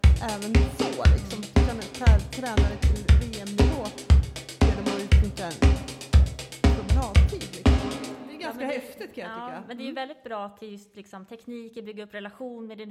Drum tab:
HH |xxxxx-xxxxxxxxxx|xxxxx-xxxxxxxxxx|xxxxx-xxxxxxxxxx|xxxxx-xxxxxxxxxx|
SD |----o-o-----o---|----o-------o---|----o-o-----o---|----o-------o---|
BD |o---o---o---o---|o---o-o-o---o---|o---o---o---o---|o---o-o-o---o---|

HH |----------------|----------------|
SD |----------------|----------------|
BD |----------------|----------------|